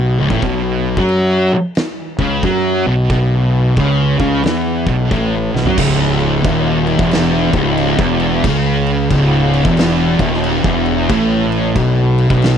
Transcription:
0.00 0.16 B1 loud
0.00 0.18 B2 loud
0.19 0.30 C#1 medium
0.19 0.30 C#2 loud
0.30 0.42 A1 medium
0.30 0.42 A2 loud
0.30 kick loud
0.42 0.94 B1 medium
0.42 0.98 B2 loud
0.42 kick loud
0.42 crash medium
0.97 1.49 F#2 medium
0.97 1.52 F#3 loud
0.97 kick loud
1.09 crash medium
1.52 muted fingered electric bass stroke soft
1.52 muted distorted electric guitar stroke medium
1.75 snare loud
1.75 crash medium
2.19 2.42 C#2 medium
2.19 2.43 C#3 loud
2.19 kick loud
2.43 2.83 F#2 medium
2.43 2.86 F#3 loud
2.43 kick loud
2.43 crash medium
2.86 3.74 B1 loud
2.86 3.77 B2 loud
3.10 kick loud
3.10 crash medium
3.76 4.17 C#2 loud
3.76 4.19 C#3 loud
3.76 kick loud
3.76 crash medium
4.20 4.43 C#2 medium
4.20 4.43 C#3 loud
4.20 kick loud
4.44 4.84 E2 medium
4.44 4.85 E3 loud
4.44 snare loud
4.44 crash medium
4.87 5.09 B1 loud
4.87 5.11 B2 loud
4.87 kick loud
5.11 5.51 A1 medium
5.11 5.52 A2 loud
5.11 kick loud
5.11 crash medium
5.54 5.65 B1 medium
5.54 5.66 B2 loud
5.54 snare medium
5.65 5.78 F#2 medium
5.65 5.78 F#3 medium
5.65 floor tom medium
5.78 6.41 C#1 loud
5.78 6.44 C#2 loud
5.78 kick loud
5.78 crash loud
5.78 crash medium
6.20 crash medium
6.44 6.95 D#1 loud
6.44 6.99 D#2 loud
6.44 kick loud
6.44 crash medium
6.87 crash medium
6.99 7.50 E1 loud
6.99 7.53 E2 loud
6.99 kick loud
7.11 snare loud
7.11 crash medium
7.53 7.96 C#1 loud
7.53 7.98 C#2 loud
7.53 kick loud
7.53 crash medium
7.77 crash medium
7.99 8.41 E1 loud
7.99 8.44 E2 loud
7.99 kick loud
8.20 crash medium
8.44 9.07 C#2 loud
8.44 9.11 C#3 loud
8.44 kick loud
8.44 crash loud
8.86 crash medium
9.11 9.61 C#1 loud
9.11 9.65 C#2 loud
9.11 kick loud
9.11 crash medium
9.54 crash medium
9.65 10.16 E1 loud
9.65 10.19 E2 loud
9.65 kick loud
9.77 snare loud
9.77 crash loud
10.19 10.61 D#1 loud
10.19 10.64 D#2 loud
10.19 kick loud
10.19 crash medium
10.34 snare soft
10.44 crash medium
10.64 11.07 E1 loud
10.64 11.09 E2 loud
10.64 kick loud
10.86 crash medium
11.10 11.72 A1 loud
11.10 11.76 A2 loud
11.10 kick loud
11.10 crash loud
11.52 crash medium
11.76 12.27 B1 loud
11.76 12.30 B2 loud
11.76 kick loud
11.76 crash medium
12.18 crash medium
12.30 12.57 B1 loud
12.30 12.57 B2 loud
12.30 kick loud
12.42 snare loud
12.42 crash medium

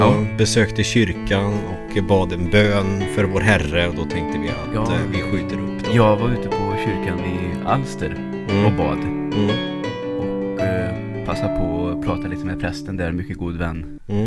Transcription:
0.05 1.49 A2 medium
0.05 2.60 C#5 medium
0.23 0.95 E4 soft
0.43 1.14 A3 soft
0.62 1.33 A4 soft
0.97 1.68 E4 soft
1.15 1.87 A3 soft
1.35 2.06 A4 soft
1.51 2.63 E3 soft
1.70 2.44 E4 soft
1.88 2.63 A3 soft
2.08 2.82 A4 soft
2.46 3.01 E4 soft
2.64 3.00 A3 soft
2.84 3.00 A4 soft
3.00 4.28 D3 medium
3.00 4.07 F#4 medium
3.19 3.54 D4 soft
3.36 3.91 A3 soft
3.55 4.10 D4 soft
3.92 4.27 A3 soft
4.10 4.48 D4 medium
4.10 4.46 A4 medium
4.29 4.47 A3 soft
4.47 5.81 B2 medium
4.47 5.13 D5 loud
4.64 5.31 D4 medium
4.81 5.48 G3 soft
4.98 5.66 G4 medium
5.14 5.82 C#5 medium
5.32 5.85 D4 medium
5.49 5.85 G3 medium
5.67 5.85 G4 medium
5.84 7.17 C#3 medium
5.84 6.51 B4 loud
6.02 6.69 E4 medium
6.18 6.85 G3 medium
6.36 7.01 G4 medium
6.51 8.13 A4 loud
6.70 7.34 E4 medium
6.86 7.51 G3 medium
7.03 7.67 G4 medium
7.18 8.46 C#3 medium
7.35 8.00 E4 medium
7.52 8.15 G3 medium
7.68 8.31 G4 medium
8.01 8.51 E4 medium
8.16 8.50 G3 medium
8.33 8.50 G4 medium
8.49 9.79 D3 medium
8.49 9.30 D5 loud
8.65 9.31 D4 medium
8.81 9.47 F#3 medium
8.97 9.66 F#4 medium
9.32 9.84 D4 medium
9.32 9.48 B4 medium
9.48 9.83 F#3 medium
9.48 9.82 C#5 loud
9.67 9.84 F#4 medium
9.84 10.58 B2 medium
9.84 10.57 B4 loud
10.02 10.60 D4 medium
10.22 10.59 G3 medium
10.41 10.60 G4 medium
10.59 11.27 A2 medium
10.59 11.30 E5 medium
10.79 11.29 C#4 medium
10.95 11.33 G3 soft
11.14 11.33 G4 soft
11.26 13.98 D3 medium
11.26 13.98 F#3 soft
11.26 13.98 D4 soft
11.32 12.04 E5 medium
12.06 13.92 D5 medium

